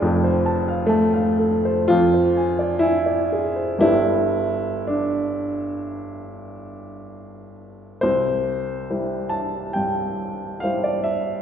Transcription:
\new Staff \with { instrumentName = "Upright piano" } { \time 4/4 \key c \major \tempo 4 = 64 << { r4 a4 f'4 e'4 | e'4 d'2~ d'8 r8 | c''4. a''8 g''4 f''16 d''16 e''8 | } \\ { <f,, f,>16 c''16 a''16 f''16 a''16 f''16 a'16 c''16 f,16 c''16 aes''16 d''16 aes''16 d''16 aes'16 c''16 | <g,, g, g' b' d''>1 | c,4 <g e' c''>4 g,4 <g e' c''>4 | } >> }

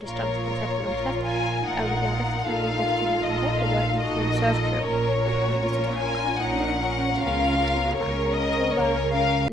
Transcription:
<<
  \new Staff \with { instrumentName = "Violin section" } { \time 3/4 \key bes \minor \tempo 4 = 76 des''4. aes''8 ges''4 | f''4 ees''8 f''8 ees''4 | des''4. aes''8 ges''4 | f''4 des''8 ees''8 des''8 f''8 | }
  \new Staff \with { instrumentName = "Violin section" } { \time 3/4 \key bes \minor <f' bes'>8 <f' bes'>8 <f' bes'>8 <f' bes'>8 <f' bes'>8 <f' bes'>8 | <ees' a'>8 <ees' a'>8 <ees' a'>8 <ees' a'>8 <ees' a'>8 <ees' a'>8 | <des' bes'>8 <des' bes'>8 <des' bes'>8 <des' bes'>8 <des' bes'>8 <des' bes'>8 | <des' bes'>8 <des' bes'>8 <des' bes'>8 <des' bes'>8 <des' bes'>8 <des' bes'>8 | }
  \new Staff \with { instrumentName = "Viola section" } { \time 3/4 \key bes \minor r4 f'4 ees'4 | f'2 ges'8 f'8 | bes'8 ges'8 f'4 ees'8 des'8 | f'4 bes'2 | }
  \new Staff \with { instrumentName = "Cello section" } { \clef bass \time 3/4 \key bes \minor bes,4 bes,4 bes,4 | bes,4 bes,4 bes,4 | bes,4 bes,4 bes,4 | des4 des4 des4 | }
  \new Staff \with { instrumentName = "Double bass section" } { \clef bass \time 3/4 \key bes \minor bes,,4 bes,,4 bes,,4 | bes,,4 bes,,4 bes,,4 | bes,,4 bes,,4 bes,,4 | des,4 des,4 des,4 | }
>>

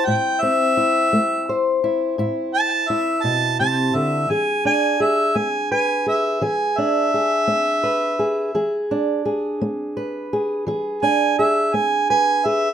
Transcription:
<<
  \new Staff \with { instrumentName = "Harmonica" } { \time 12/8 \key e \phrygian \tempo 4. = 56 g''8 e''2 r4 a''8 e''8 a''8 a''8 e''8 | gis''8 gis''8 e''8 gis''8 gis''8 e''8 gis''8 e''2~ e''8~ | e''8 r2. gis''8 e''8 gis''8 gis''8 e''8 | }
  \new Staff \with { instrumentName = "Steel-string acoustic guitar" } { \time 12/8 \key e \phrygian << { <c' e'>8 c'8 e'4 c''8 e'8 e'4 e'2 | gis'8 d'8 gis'4 b'8 gis'8 gis'8 d'8 gis'4 b'8 gis'8 | gis'8 d'8 gis'4 b'8 gis'8 gis'8 d'8 gis'4 b'8 gis'8 | } \\ { a,4 r8 a4 r8 a,4 r8 b,8 c8 d8 | e4 r8 b4 r8 e4 r8 b4 r8 | e4 r8 b4 r8 e4 r8 b4 r8 | } >> }
>>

